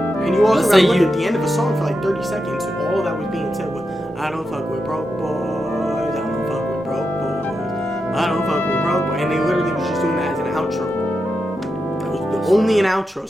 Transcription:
Already playing: tuba E2, euphonium A3, french horn D4, flugelhorn G4, trumpet E5
0.13 tuba C2, euphonium G3, french horn C4, flugelhorn E4, trumpet D5
0.29 trumpet C5
0.73 tuba D2, euphonium F3, french horn A#3, flugelhorn F4, trumpet A#4
0.87 trumpet A4
1.32 tuba D3, euphonium G3, flugelhorn D4, trumpet A#4
1.64 flugelhorn E4
1.94 tuba C2, euphonium F3, french horn A3, flugelhorn F4, trumpet C5
2.58 tuba A1
3.20 tuba C2, euphonium E3, french horn G3, flugelhorn G4
3.82 tuba A#1
4.43 tuba A1, euphonium C3, french horn A3, flugelhorn E4, trumpet A4
4.59 trumpet B4
5.04 tuba B1, euphonium B2, flugelhorn E4, trumpet C5
5.36 euphonium A2
5.65 tuba F1, euphonium A2, french horn A3, trumpet D5
5.80 trumpet E5
6.25 tuba A1, euphonium D3, french horn A3, trumpet C5
6.56 euphonium C3
6.84 tuba G1, euphonium B2, french horn B3, flugelhorn G4, trumpet E5
7.14 euphonium A2
7.43 tuba A1, euphonium B2, french horn G3, flugelhorn E4, trumpet G5
7.58 trumpet F5
8.02 tuba B1, euphonium B2, french horn G3, trumpet E5
8.32 euphonium A2
8.60 tuba G1, euphonium B2, flugelhorn E4
8.90 euphonium C3
9.18 tuba F1, euphonium D3, french horn A3, flugelhorn F4, trumpet D5
9.48 french horn B3
9.76 tuba F2, euphonium A2, french horn C4, flugelhorn D4, trumpet C5
9.92 trumpet B4
10.34 tuba F#1, euphonium C3, french horn C4, trumpet A4
10.65 french horn B3
10.94 tuba F#2, french horn A3, flugelhorn D#4
11.25 french horn A3, trumpet C5
11.56 tuba G1, euphonium E3, french horn C4, flugelhorn E4, trumpet G4
12.20 tuba G2, flugelhorn D4
12.52 flugelhorn C4

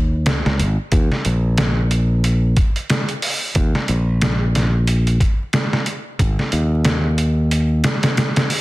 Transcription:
Already playing: fingered electric bass D#2
0.26 fingered electric bass C#2, snare, closed hi-hat
0.46 fingered electric bass C#2, snare
0.59 fingered electric bass G#1, closed hi-hat
0.92 fingered electric bass D#2, kick, closed hi-hat
1.12 snare
1.25 fingered electric bass A#1, closed hi-hat
1.58 snare, closed hi-hat
1.91 closed hi-hat
2.24 closed hi-hat
2.57 kick, closed hi-hat
2.76 closed hi-hat
2.90 snare, closed hi-hat
3.09 closed hi-hat
3.22 open hi-hat
3.55 fingered electric bass D#2, kick, closed hi-hat
3.75 snare
3.88 fingered electric bass A#1, closed hi-hat
4.21 snare, closed hi-hat
4.55 snare, closed hi-hat
4.87 closed hi-hat
5.07 closed hi-hat
5.20 kick, closed hi-hat
5.53 snare, closed hi-hat
5.73 snare
5.86 closed hi-hat
6.19 fingered electric bass G#1, kick, closed hi-hat
6.39 snare
6.52 fingered electric bass D#2, closed hi-hat
6.85 snare, closed hi-hat
7.18 closed hi-hat
7.51 closed hi-hat
7.84 snare, closed hi-hat
8.03 snare, closed hi-hat
8.17 snare, closed hi-hat
8.36 snare, closed hi-hat
8.50 open hi-hat

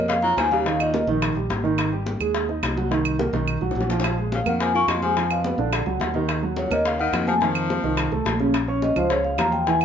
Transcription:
Already playing: fingered electric bass F2, grand piano A#3 A#4
0.08 tenor saxophone C#3, vibraphone F5, high bongo, high conga
0.23 tenor saxophone F#3, grand piano F4 F5, vibraphone A#5, high conga
0.37 fingered electric bass D#2, tenor saxophone F3, vibraphone G#5, high bongo, low bongo, high conga, claves
0.51 tenor saxophone C#3, grand piano G3 G4, vibraphone F5, high conga
0.65 grand piano D#3 D#4, high bongo, high conga
0.80 tenor saxophone A#2, vibraphone D#5, high conga, claves
0.94 grand piano A#3 A#4, high bongo, high conga
1.07 fingered electric bass A#1, grand piano D#3 D#4, high bongo, high conga
1.22 high bongo, claves
1.35 fingered electric bass A#1, grand piano G3 G4, high bongo, high conga
1.50 fingered electric bass G#1, high bongo, low bongo, high conga
1.64 grand piano D#3 D#4, high bongo
1.78 high bongo, high conga, claves
1.92 grand piano G3 G4, high conga
2.06 high bongo, high conga
2.20 fingered electric bass D#2, grand piano G#3 G#4, high conga, claves
2.35 high bongo, high conga
2.49 grand piano D#4 D#5, high conga
2.63 fingered electric bass C2, high bongo, low bongo, high conga, claves
2.77 grand piano F#3 F#4, high conga
2.91 grand piano D#3 D#4, high bongo, high conga
3.05 high conga, claves
3.19 grand piano A#3 A#4, high bongo, high conga
3.33 fingered electric bass B1, grand piano D#3 D#4, high bongo
3.48 high conga, claves
3.61 fingered electric bass B1, grand piano F#3 F#4, high conga
3.71 low bongo
3.75 fingered electric bass A#1, high conga
3.81 low bongo
3.90 grand piano F3 F4, low bongo
4.00 low bongo
4.04 high bongo, high conga, claves
4.18 grand piano G#3 G#4, high conga
4.32 tenor saxophone C#3, vibraphone F5, high bongo, high conga
4.46 fingered electric bass F2, tenor saxophone D#3, grand piano A#3 A#4, vibraphone F#5, high conga, claves
4.60 tenor saxophone F3, vibraphone G#5, high bongo
4.74 tenor saxophone A#3, grand piano F4 F5, vibraphone C#6, high conga
4.88 fingered electric bass F2, tenor saxophone G#3, vibraphone C6, high bongo, low bongo, high conga, claves
5.02 tenor saxophone F3, grand piano G#3 G#4, vibraphone G#5, high conga
5.16 grand piano F3 F4, high bongo, high conga
5.30 tenor saxophone B2, vibraphone F5, high conga, claves
5.44 grand piano B3 B4, high bongo, high conga
5.58 fingered electric bass A#1, grand piano D3 D4, high bongo, high conga
5.72 high bongo, high conga, claves
5.86 fingered electric bass C#2, grand piano F#3 F#4, high bongo, high conga
6.00 fingered electric bass D#2, high bongo, low bongo, high conga
6.14 grand piano D#3 D#4, high bongo, high conga
6.29 high bongo, high conga, claves
6.43 grand piano F#3 F#4, high conga
6.56 tenor saxophone A#2, vibraphone C#5, high bongo, high conga
6.71 fingered electric bass D#2, tenor saxophone C3, grand piano A#3 A#4, vibraphone D#5, high conga, claves
6.85 tenor saxophone C#3, vibraphone F5, high bongo, high conga
6.99 tenor saxophone D#3, grand piano D#4 D#5, vibraphone F#5, high conga
7.13 fingered electric bass F2, high bongo, low bongo, high conga, claves
7.27 tenor saxophone F3, grand piano A3 A4, vibraphone G#5, high conga
7.41 grand piano D#3 D#4, tenor saxophone F3, vibraphone A5, high bongo, high conga
7.55 high conga, claves
7.70 grand piano C4 C5, high bongo, high conga
7.84 fingered electric bass C2, grand piano D#3 D#4, high bongo, high conga
7.97 high bongo, high conga, claves
8.12 fingered electric bass C2, grand piano A3 A4, high bongo, high conga
8.25 fingered electric bass A#1, high bongo, low bongo, high conga
8.40 grand piano C#3 C#4, high bongo, high conga
8.54 high bongo, high conga, claves
8.68 grand piano C#4 C#5 C#6, high conga
8.82 vibraphone D#5, high bongo, high conga
8.96 fingered electric bass C#2, grand piano F3 F4 F5, vibraphone C5, high conga, low conga, claves
9.10 grand piano C#3 C#4 C#5, vibraphone C#5, high bongo, high conga
9.24 vibraphone F5, high conga
9.38 fingered electric bass E2, grand piano F3 F4 F5, vibraphone A#5, high bongo, low bongo, high conga, claves
9.52 vibraphone G5, high conga
9.67 grand piano E3 E4 E5, vibraphone G#5, high bongo
9.81 vibraphone F#5, high conga, claves

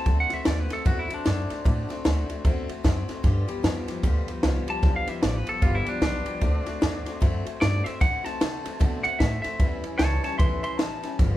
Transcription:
Already playing: clean electric guitar A5
0.06 upright bass D2, steel-string acoustic guitar D3 A3 C4 F#4, kick, ride
0.20 clean electric guitar F#5
0.30 steel-string acoustic guitar A3 C4 F#4, clean electric guitar E5, muted upright bass stroke, snare, ride
0.45 upright bass D#2, steel-string acoustic guitar D3 A3 C4 F#4, clean electric guitar D5, snare, ride
0.59 clean electric guitar B4
0.69 steel-string acoustic guitar A3 C4 F#4, muted upright bass stroke, snare, ride
0.73 clean electric guitar A4
0.85 upright bass E2, steel-string acoustic guitar D3 A3 C4 F#4, clean electric guitar F#4, kick, ride
0.99 clean electric guitar E4
1.09 steel-string acoustic guitar A3 C4 F#4, muted upright bass stroke, ride
1.14 clean electric guitar D4
1.24 upright bass F#2, steel-string acoustic guitar D3 A3 C4 F#4, clean electric guitar D4, snare, ride
1.49 steel-string acoustic guitar A3 C4 F#4, muted upright bass stroke, snare, ride
1.64 upright bass A2, steel-string acoustic guitar D3 A3 C4 F#4, kick, ride
1.89 steel-string acoustic guitar A3 C4 F#4, muted upright bass stroke, snare, ride
2.04 upright bass D2, steel-string acoustic guitar D3 A3 C4 F#4, snare, ride
2.29 steel-string acoustic guitar A3 C4 F#4, muted upright bass stroke, ride
2.45 upright bass E2, steel-string acoustic guitar D3 A3 C4 F#4, kick, ride
2.68 steel-string acoustic guitar A3 C4 F#4, muted upright bass stroke, ride
2.84 upright bass F#2, steel-string acoustic guitar D3 A3 C4 F#4, kick, snare, ride
3.08 steel-string acoustic guitar A3 C4 F#4, muted upright bass stroke, snare, ride
3.23 steel-string acoustic guitar G2 D3 F3 G3 B3 G4, upright bass G2, kick, snare, ride
3.48 steel-string acoustic guitar F3 G3 B3 G4, muted upright bass stroke, ride
3.63 upright bass F2, steel-string acoustic guitar F3 G3 B3 G4, snare, ride
3.88 steel-string acoustic guitar F3 G3 B3 G4, muted upright bass stroke, snare, ride
4.03 upright bass D2, steel-string acoustic guitar G2 D3 F3 G3 B3 G4, kick, ride
4.28 steel-string acoustic guitar F3 G3 B3 G4, muted upright bass stroke, ride
4.43 upright bass C2, steel-string acoustic guitar F3 G3 B3 G4, snare, ride
4.67 steel-string acoustic guitar F3 G3 B3 G4, clean electric guitar A5, muted upright bass stroke, ride
4.82 upright bass B1, steel-string acoustic guitar G2 D3 F3 G3 B3 G4, kick, snare, ride
4.96 clean electric guitar F5
5.07 steel-string acoustic guitar F3 G3 B3 G4, clean electric guitar E5, muted upright bass stroke, snare, ride
5.22 upright bass A1, steel-string acoustic guitar F3 G3 B3 G4, clean electric guitar D5, snare, ride
5.36 clean electric guitar B4
5.46 steel-string acoustic guitar F3 G3 B3 G4, clean electric guitar A4, muted upright bass stroke, ride
5.62 upright bass G1, steel-string acoustic guitar G2 D3 F3 G3 B3 G4, clean electric guitar F4, kick, ride
5.75 clean electric guitar E4
5.85 steel-string acoustic guitar F3 G3 B3 G4, clean electric guitar D4, muted upright bass stroke, ride
6.01 upright bass B1, steel-string acoustic guitar F3 G3 B3 G4, clean electric guitar D4, kick, snare, ride
6.25 steel-string acoustic guitar F3 G3 B3 G4, muted upright bass stroke, ride
6.41 upright bass D2, steel-string acoustic guitar D3 A3 C4 F#4, kick, ride
6.66 steel-string acoustic guitar A3 C4 F#4, muted upright bass stroke, snare, ride
6.81 upright bass E2, steel-string acoustic guitar D3 A3 C4 F#4, snare, ride
7.06 steel-string acoustic guitar A3 C4 F#4, muted upright bass stroke, snare, ride
7.20 upright bass F#2, steel-string acoustic guitar D3 A3 C4 F#4, kick, ride
7.45 steel-string acoustic guitar A3 C4 F#4, muted upright bass stroke, ride
7.60 upright bass G2, steel-string acoustic guitar D3 A3 C4 F#4, clean electric guitar D5, snare, ride
7.84 steel-string acoustic guitar A3 C4 F#4, clean electric guitar E5, muted upright bass stroke, snare, ride
8.00 upright bass A2, steel-string acoustic guitar D3 A3 C4 F#4, clean electric guitar F#5, kick, snare, ride
8.24 steel-string acoustic guitar A3 C4 F#4, clean electric guitar A5, muted upright bass stroke, snare, ride
8.40 upright bass C3, steel-string acoustic guitar D3 A3 C4 F#4, snare, ride
8.64 steel-string acoustic guitar A3 C4 F#4, muted upright bass stroke, snare, ride
8.80 upright bass B2, steel-string acoustic guitar D3 A3 C4 F#4, kick, ride
9.04 steel-string acoustic guitar A3 C4 F#4, clean electric guitar F#5, muted upright bass stroke, ride
9.19 upright bass A2, steel-string acoustic guitar D3 A3 C4 F#4, clean electric guitar E5, kick, snare, ride
9.42 steel-string acoustic guitar A3 C4 F#4, clean electric guitar E5, muted upright bass stroke, snare, ride
9.59 upright bass E2, steel-string acoustic guitar A2 E3 G3 C#4 E4, kick, ride
9.83 steel-string acoustic guitar G3 C#4 E4, muted upright bass stroke, ride
9.98 upright bass C#2, steel-string acoustic guitar E3 G3 C#4 E4, clean electric guitar C#5 A5, snare, ride
10.23 steel-string acoustic guitar G3 C#4 E4, clean electric guitar C#5 A5, muted upright bass stroke, snare, ride
10.38 upright bass B1, steel-string acoustic guitar A2 E3 G3 C#4 E4, clean electric guitar E5 C6, kick, ride
10.63 steel-string acoustic guitar G3 C#4 E4, clean electric guitar E5 C6, muted upright bass stroke, ride
10.78 upright bass A1, steel-string acoustic guitar E3 G3 C#4 E4, clean electric guitar A5, snare, ride
11.03 steel-string acoustic guitar G3 C#4 E4, muted upright bass stroke, snare, ride
11.19 upright bass G1, steel-string acoustic guitar G2 D3 F3 G3 B3 G4, kick, snare, ride

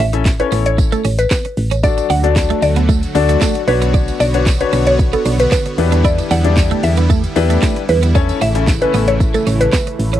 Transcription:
0.00 fm bass A1, clean electric guitar C#4, synth pluck E5
0.13 grand piano C#4 E4 A4 E5, muted clean electric guitar stroke, closed hi-hat, shaker
0.25 kick, snare, clap, tambourine, shaker
0.39 grand piano C#4 E4 A4 C#5, synth pluck B4, closed hi-hat, shaker
0.52 fm bass A1, clean electric guitar B3, open hi-hat, tambourine, shaker
0.66 synth pluck C#5, closed hi-hat, shaker
0.78 muted clean electric guitar stroke, kick, tambourine, shaker
0.92 clean electric guitar A3, synth pluck A4, closed hi-hat, tambourine, shaker
1.04 fm bass A1, clean electric guitar C#4, open hi-hat, tambourine, shaker
1.18 synth pluck B4, closed hi-hat, tambourine, shaker
1.31 clean electric guitar B3, synth pluck B4, kick, snare, clap, tambourine, shaker
1.45 muted clean electric guitar stroke, closed hi-hat, shaker
1.57 fm bass A1, open hi-hat, shaker
1.71 clean electric guitar C#4, closed hi-hat, tambourine, shaker
1.83 supersaw synth D3 F#3 A3 F#4, grand piano D4 F#4 A4 D5, clean electric guitar D4, synth pluck D5, kick, tambourine, shaker
1.98 muted clean electric guitar stroke, closed hi-hat, tambourine, shaker
2.10 fm bass D2, clean electric guitar D4, synth pluck F#5, open hi-hat, tambourine, shaker
2.23 grand piano D4 F#4 A4 D5, closed hi-hat, shaker
2.36 kick, snare, clap, tambourine, shaker
2.50 clean electric guitar A3, closed hi-hat, shaker
2.62 fm bass D2, synth pluck D5, muted clean electric guitar stroke, open hi-hat, tambourine, shaker
2.76 clean electric guitar B3, closed hi-hat, tambourine, shaker
2.89 clean electric guitar A3, kick, tambourine, shaker
3.03 closed hi-hat, tambourine, shaker
3.15 fm bass D2, grand piano D4 F#4 A4 D5, muted clean electric guitar stroke, open hi-hat, tambourine, shaker
3.29 clean electric guitar A3, closed hi-hat, tambourine, shaker
3.41 clean electric guitar A3, kick, snare, clap, tambourine, shaker
3.55 muted clean electric guitar stroke, closed hi-hat, shaker
3.67 fm bass B1, supersaw synth B3 C#5, grand piano D4 F#4 B4 C#5, synth pluck B4, open hi-hat, shaker
3.82 clean electric guitar B3, closed hi-hat, tambourine, shaker
3.94 clean electric guitar D4, kick, tambourine, shaker
4.08 closed hi-hat, tambourine, shaker
4.20 fm bass B1, clean electric guitar D4, synth pluck D5, open hi-hat, tambourine, shaker
4.34 grand piano D4 F#4 B4 C#5, muted clean electric guitar stroke, closed hi-hat, shaker
4.46 kick, snare, clap, tambourine, shaker
4.60 grand piano D4 F#4 B4 C#5, synth pluck B4, closed hi-hat, shaker
4.73 fm bass B1, clean electric guitar C#4, open hi-hat, tambourine, shaker
4.87 synth pluck C#5, closed hi-hat, tambourine, shaker
4.99 muted clean electric guitar stroke, kick, tambourine, shaker
5.13 clean electric guitar B3, synth pluck A4, closed hi-hat, tambourine, shaker
5.26 fm bass B1, clean electric guitar D4, open hi-hat, tambourine, shaker
5.40 synth pluck B4, closed hi-hat, tambourine, shaker
5.51 clean electric guitar B3, synth pluck B4, kick, snare, clap, tambourine, shaker
5.66 muted clean electric guitar stroke, closed hi-hat, shaker
5.78 fm bass E2, supersaw synth G3 E4, grand piano D4 E4 G4 B4, open hi-hat, shaker
5.92 clean electric guitar D4, closed hi-hat, tambourine, shaker
6.04 clean electric guitar E4, synth pluck D5, kick, tambourine, shaker
6.19 muted clean electric guitar stroke, closed hi-hat, tambourine, shaker
6.31 fm bass E2, clean electric guitar D4, synth pluck F#5, open hi-hat, tambourine, shaker
6.45 grand piano D4 E4 G4 D5, closed hi-hat, shaker
6.57 kick, snare, clap, tambourine, shaker
6.71 clean electric guitar A3, closed hi-hat, shaker
6.83 fm bass E2, synth pluck E5, muted clean electric guitar stroke, open hi-hat, tambourine, shaker
6.97 clean electric guitar B3, closed hi-hat, tambourine, shaker
7.10 clean electric guitar A3, kick, tambourine, shaker
7.24 closed hi-hat, tambourine, shaker
7.36 fm bass E2, grand piano D4 E4 G4 B4, muted clean electric guitar stroke, open hi-hat, tambourine, shaker
7.50 clean electric guitar A3, closed hi-hat, tambourine, shaker
7.62 clean electric guitar A3, kick, snare, clap, tambourine, shaker
7.76 muted clean electric guitar stroke, closed hi-hat, shaker
7.89 fm bass E2, synth pluck B4, open hi-hat, shaker
8.03 clean electric guitar B3, closed hi-hat, tambourine, shaker
8.15 supersaw synth C#3 E3 A3, grand piano C#4 E4 A4 C#5, clean electric guitar C#4, kick, tambourine, shaker
8.29 closed hi-hat, tambourine, shaker
8.41 fm bass A1, clean electric guitar C#4, synth pluck E5, open hi-hat, tambourine, shaker
8.55 grand piano C#4 E4 A4 E5, muted clean electric guitar stroke, closed hi-hat, shaker
8.68 kick, snare, clap, tambourine, shaker
8.81 grand piano C#4 E4 A4 B4, synth pluck B4, closed hi-hat, shaker
8.94 fm bass A1, clean electric guitar B3, open hi-hat, tambourine, shaker
9.08 synth pluck C#5, closed hi-hat, shaker
9.20 muted clean electric guitar stroke, kick, tambourine, shaker
9.34 clean electric guitar A3, synth pluck A4, closed hi-hat, tambourine, shaker
9.47 fm bass A1, clean electric guitar C#4, open hi-hat, tambourine, shaker
9.61 synth pluck B4, closed hi-hat, shaker
9.73 clean electric guitar B3, synth pluck B4, kick, snare, clap, tambourine, shaker
9.87 muted clean electric guitar stroke, closed hi-hat, shaker
9.99 fm bass A1, open hi-hat, shaker
10.13 clean electric guitar C#4, closed hi-hat, shaker

